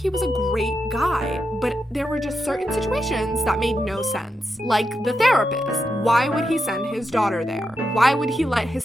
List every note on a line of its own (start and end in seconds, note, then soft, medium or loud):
0.00 0.11 D2 medium
0.12 0.74 C#2 medium
0.12 0.54 B4 medium
0.60 1.82 A4 medium
0.76 1.38 B1 medium
1.21 1.39 E3 medium
1.21 1.39 A#3 medium
1.21 1.39 D4 medium
1.40 2.02 A#1 medium
2.02 2.44 A1 medium
2.02 2.50 D4 medium
2.47 2.57 A1 soft
2.47 2.66 F#4 medium
2.66 3.29 B1 medium
2.66 3.95 E3 medium
2.66 3.95 A3 medium
2.66 3.96 D4 medium
2.66 3.79 A4 medium
3.31 3.93 C#2 medium
3.77 3.85 D5 medium
3.94 4.56 G#2 medium
3.94 4.16 C5 medium
4.57 5.20 A2 medium
4.57 5.04 G#4 medium
5.04 5.18 B4 medium
5.19 5.83 C#3 medium
5.19 5.23 C5 medium
5.24 6.34 C#5 medium
5.68 6.26 E3 medium
5.68 6.26 B3 medium
5.68 6.27 D#4 medium
5.85 6.47 A#2 medium
6.31 6.48 F#3 medium
6.31 6.49 A#3 medium
6.31 6.49 E4 medium
6.31 6.49 E5 medium
6.48 7.10 C3 medium
6.48 6.91 D5 medium
7.12 7.74 A2 medium
7.12 7.59 E4 medium
7.58 7.67 G4 medium
7.76 8.38 B2 medium
7.76 8.81 B3 soft
7.76 8.81 D4 soft
7.76 8.37 A4 medium
7.76 8.81 A4 medium
7.76 8.81 C#5 soft
8.40 8.81 E2 medium